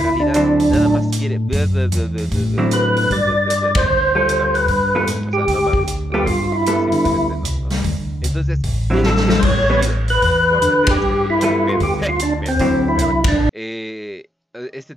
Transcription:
Already playing: D2 E4
0.20 D4
0.34 D3 F#3 C4 E4, closed hi-hat
0.60 open hi-hat
0.73 A2, kick, open hi-hat
1.12 closed hi-hat
1.52 F#2, kick, open hi-hat
1.92 E2, closed hi-hat
2.18 open hi-hat
2.31 A2, kick, open hi-hat
2.58 D3 F#3 C4 E4
2.71 B4, closed hi-hat
2.97 open hi-hat
3.11 G2 D5, kick, open hi-hat
3.50 closed hi-hat
3.75 C5, kick, ride
3.90 D2
4.15 G3 F4 A4
4.29 closed hi-hat
4.54 B4, open hi-hat
4.68 G2, kick, open hi-hat
4.95 G3 B3 F4 A4
5.07 G#2, closed hi-hat
5.33 G4
5.48 D2, kick, open hi-hat
5.73 kick
5.87 closed hi-hat
6.12 G3 B3 F4 G4 A4
6.26 G2 F4, kick, open hi-hat
6.52 E4
6.66 G3 B3 A4, closed hi-hat
6.92 D3, open hi-hat
7.05 D2, kick, open hi-hat
7.45 C2, closed hi-hat
7.70 snare, open hi-hat
7.84 D2, kick, open hi-hat
8.24 C#2, closed hi-hat
8.64 A1, kick, open hi-hat
8.90 D3 F#3 C4 E4
9.03 A4, snare
9.17 snare
9.29 snare
9.40 A1 C5, kick, crash
9.45 C#5
9.69 G3 B3 C#4
9.82 closed hi-hat
10.08 B4, open hi-hat
10.22 E2, kick, open hi-hat
10.62 D3, closed hi-hat
10.87 G4, kick, ride
11.01 G2
11.30 E4
11.41 G3 B3 F4 A4, closed hi-hat
11.69 F4
11.80 D2 G4, kick, open hi-hat
12.09 F4
12.19 D4, closed hi-hat
12.46 C4, open hi-hat
12.59 D2 D3 F#3 C4 E4, kick, open hi-hat
12.88 E4
12.99 C2, closed hi-hat
13.24 D4, kick, ride
13.38 A1

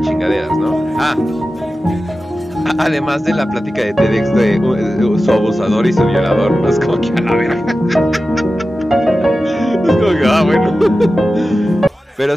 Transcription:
Already playing: D#2 A#5
0.07 D#5
0.28 F#4
0.50 D#3 A#5
0.72 D#5
0.95 A#5
1.18 A#3 F#4
1.41 A#5
1.61 D#5
1.84 F2 G#5
2.08 D#5
2.30 F4
2.54 D#3 G#5
2.79 D#5
3.02 G#5
3.26 G#3 F4 D#5 G#5
3.32 F6
3.49 G#5
3.74 D#5
3.97 C#2 G#4 C#5
4.16 F4
4.33 G#3
4.50 F3
4.82 F4
4.98 G#3
5.14 F3
5.28 G#4 C5
5.49 F4
5.66 G#3
5.83 F3
5.97 C#2 F4 A#4
6.14 F4 A#4 C#5
6.31 A#3 G#4 C5
6.49 F3 F#4 A#4
6.64 F4 G#4
6.81 F4
6.99 A#3
7.13 F3
7.30 F4 A#4
7.48 F4
7.63 A#3
7.81 F3
7.95 D#2 A#4 D#5
8.13 D#4
8.28 A#3
8.44 F#3
8.77 D#4
8.91 A#3 C#5 F5
9.06 F#3 C5 D#5
9.24 A#4 C#5
9.40 D#4
9.56 A#3
9.74 F#3
9.89 F2 G#4 C5
10.06 D#4
10.23 G#3
10.40 F3
10.53 A#4 F#5
10.71 D#4
10.88 G#3
11.04 F3
11.18 G#4 C5
11.36 D#4
11.51 G#3
11.67 F3
11.83 G#4 C#5

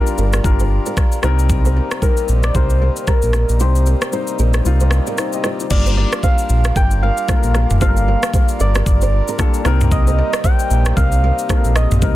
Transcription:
Already playing: G3 D4 F4 A#4
0.07 shaker
0.18 G1 G4 A#4, shaker
0.33 G4 A#4, cross-stick, shaker
0.43 G1 G3 D4 F4 A#4, kick, shaker
0.59 A4 C5, shaker
0.86 A#4 D5, shaker
0.97 kick, cross-stick, shaker
1.12 shaker
1.22 C2 C3 G3 A#3 C4 D#4 G4 A#4 C5, cross-stick, shaker
1.39 shaker
1.49 kick, shaker
1.65 A4 C5, shaker
1.76 A#4 D5
1.91 cross-stick, shaker
2.01 G3 C4 D#4 G4 A#4 C5, kick, shaker
2.17 shaker
2.28 A#1, shaker
2.43 D5, cross-stick, shaker
2.54 C2 G3 C4 D#4 G4 A#4 C5, kick, shaker
2.70 shaker
2.82 A#4 D5
2.96 shaker
3.07 G4 A#4 C5, kick, cross-stick, shaker
3.22 A#1, shaker
3.33 G4 A#4, cross-stick, shaker
3.49 A#1, shaker
3.59 C2 G3 C4 D#4 G4 C5, shaker
3.75 shaker
3.86 A#4 D5, shaker
4.02 cross-stick, shaker
4.11 G3 C4 D#4 G4 C5, shaker
4.27 shaker
4.39 A#1 G4 A#4, shaker
4.54 G4 A#4, cross-stick, shaker
4.64 C2 G3 C4 D#4 F4, shaker
4.80 A4 C5, shaker
4.91 cross-stick, shaker
5.07 A#4 D5, shaker
5.18 D#4 C5, cross-stick, shaker
5.33 G4 D#5, shaker
5.44 F4 A4 C5 D5, cross-stick, shaker
5.59 D#4 C5, shaker
5.69 G1 G3 A#3 D4 F4 A#4 D5, kick, crash, shaker
5.86 A4 C5, shaker
5.97 A#4 D5
6.12 cross-stick, shaker
6.23 G4 C5 F5, kick, shaker
6.38 shaker
6.49 A#1, shaker
6.64 cross-stick, shaker
6.76 G1 G4 A#4 G5, kick, shaker
6.91 shaker
7.03 A#4 D5 F5
7.17 shaker
7.27 G3 A#3 D4 F4 G4 A4 C5, kick, cross-stick, shaker
7.36 A#4
7.43 A#1, shaker
7.54 G4 A#4, cross-stick, shaker
7.70 F1, mid tom, shaker
7.80 G1 G3 A#3 D4 F4 G4 A4 C5 F5, kick, shaker
7.89 A#4
7.97 shaker
8.08 A#4 D5
8.23 cross-stick, shaker
8.34 G4 C5, kick, shaker
8.49 shaker
8.60 G1 G4 A#4 D5, shaker
8.75 G4 A#4, cross-stick, shaker
8.86 G1 D5, kick, shaker
9.01 A4 C5, shaker
9.28 A#4 D5, shaker
9.38 G3 A#3 D4 F4 A4, kick, cross-stick, shaker
9.54 shaker
9.64 C2 C3 G3 A#3 C4 D#4 G4 A#4 C5, cross-stick, shaker
9.81 mid tom, shaker
9.91 D#5, kick, shaker
10.07 A4 C5, shaker
10.18 A#4 D5
10.33 cross-stick, shaker
10.44 G4 C5 G5, kick, shaker
10.59 shaker
10.70 A#1, shaker
10.85 cross-stick, shaker
10.97 C2 G4 A#4 F5, kick, shaker
11.12 shaker
11.24 A#4 D5
11.39 shaker
11.48 G3 A#3 C4 D#4 G4 A4 C5, kick, cross-stick, shaker
11.57 A#4
11.64 A#1, shaker
11.76 G4 A#4 D#5, cross-stick, shaker
11.91 A#1, mid tom, shaker
12.01 C2 G3 A#3 C4 D#4 G4 A#4 C5, kick, shaker

